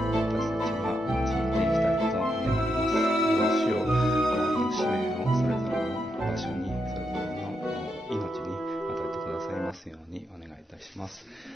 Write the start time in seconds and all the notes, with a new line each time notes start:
Already playing: E3 A3 E4 A4 C5 B5
0.13 A3 E4 A4 C5 D5 A5
0.37 C4 C6
0.60 A3 B3 E4 A4 C5 B5
0.83 A3 A5
1.07 C2 G3 E5 G5
1.31 F#3 F#5
1.53 E3 A3 E4 A4 C5 E5
1.99 A3 E4 A4 C5 A5
2.22 C4 C6
2.46 A1 C4 E4 F#4 C5 E6
2.93 F#3 A3 F#4 A4 C5 D5
3.38 F#3 A3 F#4 A4 C5
3.86 B1 A3 D#4 B4 D#6
4.32 F#3 F#4 A4 B4
4.55 B3 B5
4.78 F#3 G3 F#4 A4 B4 D#5 G5
5.02 F#3 F#5
5.25 C2 G3 B3 E4 E5 B5
5.49 A3 A5
5.71 E3 G3 C4 E4 G4 C5 G5
5.95 B3 B5
6.18 A1 F#3 A3 C4 F#4 C5 F#5 A5
6.42 E3 G3 G5
6.67 B1 D#3 F#3 B3 D#5 F#5
7.14 D#3 B3 F#4 A4 B4
7.38 G4
7.62 D#3 B3 F#4 B4
7.87 A4
8.09 E3 G4 E5 B5
8.34 F#4
8.57 E4
8.80 G4
9.04 F#4
9.27 G4
9.51 C5 F#5 A5